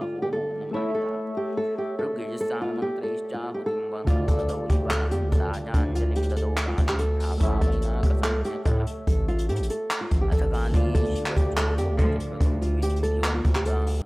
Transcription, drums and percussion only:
4.07 kick loud
4.07 closed hi-hat medium
4.28 kick medium
4.28 closed hi-hat medium
4.39 closed hi-hat soft
4.49 closed hi-hat medium
4.70 kick loud
4.70 closed hi-hat medium
4.90 clap loud
4.90 closed hi-hat medium
5.11 closed hi-hat medium
5.32 kick loud
5.32 closed hi-hat medium
5.53 closed hi-hat medium
5.74 kick loud
5.74 closed hi-hat medium
5.95 closed hi-hat medium
6.15 closed hi-hat medium
6.22 closed hi-hat medium
6.29 closed hi-hat soft
6.36 closed hi-hat medium
6.57 clap loud
6.57 closed hi-hat medium
6.78 kick loud
6.78 closed hi-hat medium
6.88 clap medium
6.99 closed hi-hat medium
7.20 open hi-hat medium
7.41 kick loud
7.41 closed hi-hat medium
7.61 kick medium
7.61 closed hi-hat medium
7.72 closed hi-hat soft
7.82 closed hi-hat medium
8.03 kick loud
8.03 closed hi-hat medium
8.24 clap loud
8.24 closed hi-hat medium
8.45 closed hi-hat medium
8.65 kick loud
8.65 closed hi-hat medium
8.87 closed hi-hat medium
9.07 kick loud
9.07 closed hi-hat medium
9.28 closed hi-hat soft
9.39 closed hi-hat medium
9.49 closed hi-hat medium
9.56 closed hi-hat medium
9.63 closed hi-hat medium
9.70 closed hi-hat medium
9.90 clap loud
9.90 closed hi-hat medium
10.11 kick loud
10.11 closed hi-hat medium
10.32 kick loud
10.32 closed hi-hat medium
10.53 open hi-hat medium
10.74 kick loud
10.74 closed hi-hat medium
10.95 kick medium
10.95 closed hi-hat medium
11.05 closed hi-hat soft
11.15 closed hi-hat medium
11.26 clap medium
11.36 kick loud
11.36 closed hi-hat medium
11.57 clap loud
11.57 closed hi-hat medium
11.78 closed hi-hat medium
11.99 kick loud
11.99 closed hi-hat medium
12.20 closed hi-hat medium
12.41 kick loud
12.41 closed hi-hat medium
12.62 closed hi-hat medium
12.82 closed hi-hat medium
12.89 closed hi-hat medium
12.96 closed hi-hat soft
13.03 closed hi-hat medium
13.24 clap loud
13.24 closed hi-hat medium
13.45 kick loud
13.45 closed hi-hat medium
13.55 clap medium
13.65 closed hi-hat medium
13.87 open hi-hat medium

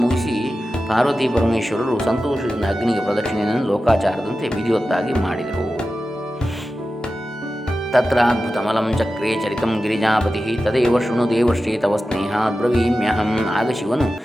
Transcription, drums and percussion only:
0.11 cajon bass medium
0.11 cajon slap soft
0.48 cajon slap soft
0.74 cajon bass medium
0.74 cajon slap medium
1.25 cajon slap soft
1.37 cajon bass medium
1.37 cajon slap soft
1.74 cajon slap soft
2.00 cajon slap medium
2.18 cajon bass soft
2.36 cajon slap medium
2.50 cajon slap medium
2.63 cajon bass medium
2.63 cajon slap soft
3.00 cajon slap soft
3.26 cajon slap medium
3.63 cajon slap soft
3.88 cajon bass medium
4.52 cajon slap medium
5.02 cajon slap soft
5.15 cajon bass medium
5.15 cajon slap soft
5.53 cajon bass medium
5.53 cajon slap soft
5.79 cajon slap medium
6.16 cajon slap soft
6.41 cajon bass medium
7.04 cajon slap medium
7.54 cajon slap soft
7.67 cajon bass medium
7.67 cajon slap soft
8.05 cajon bass medium
8.05 cajon slap soft
8.30 cajon slap medium
8.68 cajon slap soft
8.93 cajon bass medium
9.58 cajon slap medium
10.08 cajon slap soft
10.21 cajon bass medium
10.21 cajon slap soft
10.58 cajon bass medium
10.85 cajon slap medium
11.22 cajon slap soft
11.35 cajon slap soft
11.48 cajon bass medium
11.48 cajon slap soft
11.86 cajon slap soft
12.11 cajon slap medium
12.74 cajon bass medium
12.74 cajon slap soft
13.12 cajon bass medium
13.12 cajon slap soft
13.38 cajon slap medium
13.75 cajon slap soft
14.01 cajon bass medium

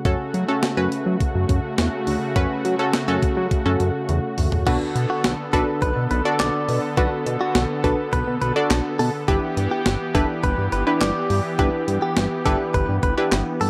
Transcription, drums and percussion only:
0.05 kick loud
0.05 closed hi-hat medium
0.34 closed hi-hat medium
0.63 snare loud
0.63 closed hi-hat medium
0.92 closed hi-hat medium
1.20 kick medium
1.20 closed hi-hat medium
1.49 kick medium
1.49 closed hi-hat medium
1.78 snare loud
1.78 closed hi-hat medium
2.07 open hi-hat medium
2.36 kick loud
2.36 closed hi-hat medium
2.65 closed hi-hat medium
2.93 snare loud
2.93 closed hi-hat medium
3.22 kick medium
3.22 closed hi-hat medium
3.51 kick medium
3.51 closed hi-hat medium
3.80 closed hi-hat medium
4.09 closed hi-hat medium
4.09 high tom medium
4.38 mid tom medium
4.38 open hi-hat medium
4.52 floor tom medium
4.67 kick loud
4.67 closed hi-hat medium
4.67 crash loud
4.96 closed hi-hat medium
5.24 snare loud
5.24 closed hi-hat medium
5.53 kick medium
5.53 closed hi-hat medium
5.82 kick medium
5.82 closed hi-hat medium
6.11 closed hi-hat medium
6.40 snare loud
6.40 clap medium
6.40 closed hi-hat medium
6.69 open hi-hat medium
6.97 kick loud
6.97 closed hi-hat medium
7.26 closed hi-hat medium
7.55 snare loud
7.55 closed hi-hat medium
7.84 kick medium
7.84 closed hi-hat medium
8.13 kick medium
8.13 closed hi-hat medium
8.42 closed hi-hat medium
8.70 snare loud
8.70 clap medium
8.70 closed hi-hat medium
8.99 open hi-hat medium
9.28 kick loud
9.28 closed hi-hat medium
9.57 closed hi-hat medium
9.86 snare loud
9.86 closed hi-hat medium
10.15 kick medium
10.15 closed hi-hat medium
10.44 kick medium
10.44 closed hi-hat medium
10.72 closed hi-hat medium
11.01 snare loud
11.01 clap medium
11.01 closed hi-hat medium
11.30 open hi-hat medium
11.59 kick loud
11.59 closed hi-hat medium
11.88 closed hi-hat medium
12.17 snare loud
12.17 closed hi-hat medium
12.46 kick medium
12.46 closed hi-hat medium
12.74 kick medium
12.74 closed hi-hat medium
13.03 kick medium
13.03 closed hi-hat medium
13.32 snare loud
13.32 clap medium
13.32 closed hi-hat medium
13.61 open hi-hat medium

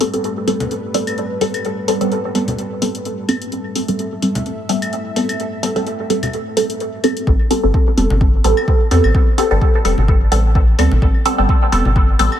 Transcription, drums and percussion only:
0.01 open hi-hat medium
0.14 closed hi-hat soft
0.24 closed hi-hat soft
0.48 open hi-hat medium
0.60 closed hi-hat soft
0.60 low conga medium
0.71 closed hi-hat soft
0.94 open hi-hat medium
1.07 closed hi-hat soft
1.07 claves medium
1.18 closed hi-hat soft
1.41 open hi-hat medium
1.54 closed hi-hat soft
1.54 claves medium
1.65 closed hi-hat soft
1.88 open hi-hat medium
2.01 closed hi-hat soft
2.12 closed hi-hat soft
2.35 open hi-hat medium
2.48 closed hi-hat soft
2.48 low conga medium
2.58 closed hi-hat soft
2.82 open hi-hat medium
2.95 closed hi-hat soft
3.05 closed hi-hat soft
3.29 open hi-hat medium
3.29 claves medium
3.42 closed hi-hat soft
3.52 closed hi-hat soft
3.76 open hi-hat medium
3.88 closed hi-hat soft
3.99 closed hi-hat soft
4.22 open hi-hat medium
4.35 closed hi-hat soft
4.35 low conga medium
4.46 closed hi-hat soft
4.69 open hi-hat medium
4.82 closed hi-hat soft
4.82 claves medium
4.93 closed hi-hat soft
5.16 open hi-hat medium
5.29 closed hi-hat soft
5.29 claves medium
5.40 closed hi-hat soft
5.63 open hi-hat medium
5.76 open hi-hat soft
5.87 closed hi-hat soft
6.10 open hi-hat medium
6.23 closed hi-hat soft
6.23 low conga medium
6.23 claves medium
6.33 closed hi-hat soft
6.57 open hi-hat medium
6.70 closed hi-hat soft
6.80 closed hi-hat soft
7.04 open hi-hat medium
7.04 claves medium
7.17 closed hi-hat soft
7.27 kick loud
7.51 open hi-hat medium
7.74 kick loud
7.98 open hi-hat medium
8.10 low conga medium
8.21 kick loud
8.44 open hi-hat medium
8.57 claves medium
8.68 kick medium
8.91 open hi-hat medium
9.04 claves medium
9.15 kick loud
9.38 open hi-hat medium
9.61 kick loud
9.85 open hi-hat medium
9.98 low conga medium
10.08 kick loud
10.32 open hi-hat medium
10.55 kick loud
10.79 open hi-hat medium
10.79 claves medium
10.92 low conga medium
11.02 kick loud
11.26 open hi-hat medium
11.49 kick loud
11.72 open hi-hat medium
11.85 low conga medium
11.96 kick loud
12.19 open hi-hat medium
12.32 claves medium

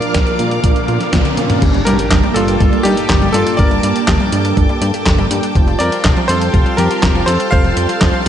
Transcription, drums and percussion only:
0.02 closed hi-hat soft
0.14 kick loud
0.14 snare loud
0.14 closed hi-hat loud
0.27 closed hi-hat soft
0.39 closed hi-hat medium
0.51 closed hi-hat soft
0.64 kick loud
0.64 closed hi-hat medium
0.76 closed hi-hat soft
0.88 closed hi-hat soft
1.01 snare soft
1.01 closed hi-hat soft
1.13 kick loud
1.13 snare loud
1.13 closed hi-hat medium
1.13 high tom medium
1.25 closed hi-hat soft
1.25 high tom medium
1.37 closed hi-hat medium
1.37 mid tom medium
1.50 closed hi-hat soft
1.50 mid tom medium
1.62 kick loud
1.62 closed hi-hat medium
1.62 crash loud
1.74 closed hi-hat soft
1.87 closed hi-hat loud
1.99 closed hi-hat medium
2.11 kick loud
2.11 snare loud
2.11 clap loud
2.11 closed hi-hat medium
2.24 closed hi-hat soft
2.36 closed hi-hat medium
2.48 closed hi-hat medium
2.60 kick loud
2.60 closed hi-hat medium
2.73 closed hi-hat soft
2.85 closed hi-hat loud
2.97 closed hi-hat medium
3.10 kick loud
3.10 snare loud
3.10 clap loud
3.10 closed hi-hat medium
3.22 closed hi-hat soft
3.34 closed hi-hat loud
3.47 closed hi-hat medium
3.59 kick loud
3.59 closed hi-hat medium
3.71 closed hi-hat soft
3.83 closed hi-hat loud
3.96 closed hi-hat medium
4.08 kick loud
4.08 snare loud
4.08 clap loud
4.08 closed hi-hat medium
4.20 closed hi-hat soft
4.32 closed hi-hat medium
4.45 closed hi-hat medium
4.57 kick loud
4.57 closed hi-hat medium
4.69 closed hi-hat soft
4.82 closed hi-hat medium
4.94 closed hi-hat medium
5.06 kick loud
5.06 snare loud
5.06 clap loud
5.06 closed hi-hat medium
5.18 closed hi-hat soft
5.31 closed hi-hat medium
5.43 closed hi-hat medium
5.55 kick loud
5.55 closed hi-hat soft
5.68 closed hi-hat soft
5.80 closed hi-hat medium
5.92 closed hi-hat medium
6.05 kick loud
6.05 snare loud
6.05 clap loud
6.05 closed hi-hat medium
6.17 closed hi-hat soft
6.29 closed hi-hat medium
6.41 closed hi-hat medium
6.54 kick loud
6.54 closed hi-hat medium
6.66 closed hi-hat soft
6.78 closed hi-hat medium
6.91 closed hi-hat medium
7.03 kick loud
7.03 snare loud
7.03 clap loud
7.03 closed hi-hat medium
7.15 closed hi-hat soft
7.28 closed hi-hat medium
7.40 closed hi-hat medium
7.52 kick loud
7.52 closed hi-hat soft
7.65 closed hi-hat soft
7.77 closed hi-hat medium
7.89 closed hi-hat medium
8.01 kick loud
8.01 snare loud
8.01 clap loud
8.01 closed hi-hat medium
8.14 closed hi-hat soft

